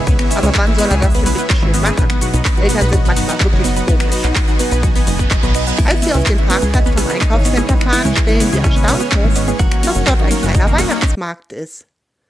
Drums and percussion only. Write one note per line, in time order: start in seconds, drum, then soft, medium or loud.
0.07 kick loud
0.07 closed hi-hat medium
0.07 shaker soft
0.19 finger snap medium
0.19 closed hi-hat soft
0.19 shaker soft
0.31 open hi-hat loud
0.31 shaker medium
0.43 closed hi-hat soft
0.43 shaker soft
0.55 kick loud
0.55 clap loud
0.55 closed hi-hat medium
0.55 shaker soft
0.67 closed hi-hat soft
0.78 open hi-hat loud
0.78 shaker medium
0.91 closed hi-hat medium
0.91 shaker soft
1.02 kick loud
1.02 closed hi-hat medium
1.02 shaker soft
1.15 open hi-hat medium
1.15 shaker soft
1.26 open hi-hat loud
1.26 shaker medium
1.38 closed hi-hat medium
1.38 shaker soft
1.50 kick loud
1.50 clap loud
1.50 closed hi-hat medium
1.50 shaker soft
1.74 open hi-hat loud
1.74 shaker medium
1.86 closed hi-hat medium
1.86 shaker soft
1.97 kick loud
1.97 closed hi-hat medium
1.97 shaker soft
2.10 finger snap medium
2.10 closed hi-hat soft
2.10 shaker soft
2.21 open hi-hat loud
2.21 shaker medium
2.34 closed hi-hat medium
2.34 shaker soft
2.45 kick loud
2.45 clap loud
2.45 open hi-hat medium
2.45 shaker soft
2.57 closed hi-hat soft
2.69 open hi-hat loud
2.69 shaker medium
2.81 closed hi-hat medium
2.81 shaker soft
2.93 kick loud
2.93 closed hi-hat medium
2.93 shaker soft
3.06 shaker soft
3.16 open hi-hat loud
3.16 shaker medium
3.29 closed hi-hat medium
3.29 shaker soft
3.40 kick loud
3.40 clap loud
3.40 closed hi-hat medium
3.40 shaker soft
3.64 open hi-hat loud
3.64 shaker medium
3.76 closed hi-hat medium
3.76 shaker soft
3.88 kick loud
3.88 closed hi-hat medium
3.88 shaker soft
4.00 finger snap medium
4.00 closed hi-hat soft
4.00 shaker soft
4.12 open hi-hat loud
4.12 shaker medium
4.24 clap soft
4.24 closed hi-hat medium
4.24 shaker soft
4.36 kick loud
4.36 clap loud
4.36 open hi-hat medium
4.36 shaker soft
4.48 closed hi-hat soft
4.48 shaker soft
4.59 open hi-hat loud
4.59 shaker medium
4.71 closed hi-hat medium
4.71 shaker soft
4.83 kick loud
4.83 closed hi-hat medium
4.83 shaker soft
4.95 open hi-hat medium
4.95 shaker soft
5.07 open hi-hat loud
5.07 shaker medium
5.19 kick medium
5.19 closed hi-hat medium
5.19 shaker soft
5.31 kick loud
5.31 clap loud
5.31 closed hi-hat medium
5.31 shaker soft
5.43 closed hi-hat soft
5.43 shaker soft
5.54 finger snap medium
5.54 open hi-hat loud
5.54 shaker medium
5.67 closed hi-hat medium
5.67 shaker soft
5.78 kick loud
5.78 closed hi-hat medium
5.78 ride medium
5.78 crash medium
5.78 shaker soft
5.91 finger snap medium
5.91 closed hi-hat soft
5.91 shaker soft
6.02 open hi-hat loud
6.02 ride medium
6.02 high conga loud
6.02 shaker medium
6.14 closed hi-hat medium
6.14 shaker soft
6.26 kick loud
6.26 clap loud
6.26 open hi-hat medium
6.26 ride medium
6.26 shaker soft
6.38 closed hi-hat soft
6.50 open hi-hat loud
6.50 ride medium
6.50 high conga medium
6.50 shaker medium
6.62 closed hi-hat medium
6.62 shaker soft
6.74 kick loud
6.74 closed hi-hat medium
6.74 ride medium
6.74 shaker soft
6.86 high conga loud
6.86 shaker soft
6.97 cross-stick medium
6.97 open hi-hat loud
6.97 ride medium
6.97 shaker medium
7.10 closed hi-hat medium
7.10 shaker soft
7.21 kick loud
7.21 clap loud
7.21 closed hi-hat medium
7.21 ride medium
7.21 high conga medium
7.21 shaker soft
7.45 open hi-hat loud
7.45 ride medium
7.45 shaker medium
7.57 cross-stick medium
7.57 closed hi-hat medium
7.57 high conga loud
7.57 shaker soft
7.69 kick loud
7.69 closed hi-hat medium
7.69 ride medium
7.69 shaker soft
7.81 finger snap medium
7.81 closed hi-hat soft
7.81 shaker soft
7.93 open hi-hat loud
7.93 ride medium
7.93 high conga loud
7.93 shaker medium
8.05 closed hi-hat medium
8.05 shaker soft
8.16 kick loud
8.16 clap loud
8.16 closed hi-hat medium
8.16 ride medium
8.16 shaker soft
8.29 closed hi-hat soft
8.40 open hi-hat loud
8.40 ride medium
8.40 high conga medium
8.40 shaker medium
8.53 closed hi-hat medium
8.53 shaker soft
8.64 kick loud
8.64 cross-stick medium
8.64 closed hi-hat medium
8.64 ride medium
8.64 shaker soft
8.76 open hi-hat medium
8.76 high conga medium
8.76 shaker soft
8.88 open hi-hat loud
8.88 ride medium
8.88 shaker medium
9.00 closed hi-hat medium
9.00 shaker soft
9.12 kick loud
9.12 clap loud
9.12 closed hi-hat medium
9.12 ride medium
9.12 high conga medium
9.12 shaker soft
9.35 open hi-hat loud
9.35 ride medium
9.35 shaker medium
9.48 closed hi-hat medium
9.48 high conga medium
9.48 shaker soft
9.59 kick loud
9.59 closed hi-hat medium
9.59 ride medium
9.59 shaker soft
9.72 finger snap medium
9.72 closed hi-hat soft
9.72 shaker soft
9.83 open hi-hat loud
9.83 ride medium
9.83 high conga loud
9.83 shaker medium
9.95 closed hi-hat soft
9.95 shaker soft
10.07 kick loud
10.07 clap loud
10.07 open hi-hat medium
10.07 ride medium
10.07 shaker soft
10.19 closed hi-hat soft
10.31 open hi-hat loud
10.31 ride medium
10.31 high conga medium
10.31 shaker medium
10.43 closed hi-hat medium
10.43 shaker soft
10.55 kick loud
10.55 closed hi-hat medium
10.55 ride medium
10.55 shaker soft
10.67 high conga medium
10.67 shaker soft
10.78 cross-stick medium
10.78 open hi-hat loud
10.78 ride medium
10.78 shaker medium
10.91 closed hi-hat medium
10.91 shaker soft
11.02 kick loud
11.02 clap loud
11.02 closed hi-hat medium
11.02 ride medium
11.02 high conga medium
11.02 shaker soft